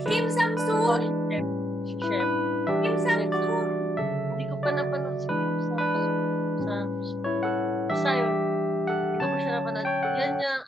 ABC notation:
X:1
M:4/4
L:1/16
Q:"Swing 16ths" 1/4=92
K:Edor
V:1 name="Tine electric piano"
B3 [DB]8 z [EB] [DB]3 | [Ge] [Fd]3 [Fd]4 [Ae]4 [Fd]4 | B3 [DB]8 z [Ec] [Af]3 | [Ge] [Ge]4- [Ge] [Af]2 [ca]4 [cg] [Af]3 |]
V:2 name="Tine electric piano" clef=bass
[E,^G,D]2 z2 [E,G,D]4 [A,,=G,C]6 z2 | [E,G,D]6 z2 [C,D,F,]6 z2 | [E,^G,D]4 [E,G,D]4 [A,,=G,C]2 z6 | [E,G,D]6 z2 [D,F,C]2 z6 |]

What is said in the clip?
Chef? Kim Oh, Samsung! si Chef. Si Chef. Kim Samsung! Hindi ko pa napanood si Kim Samsung. Samsung. Basta yun. Hindi ko pa siya napanood. Yun yung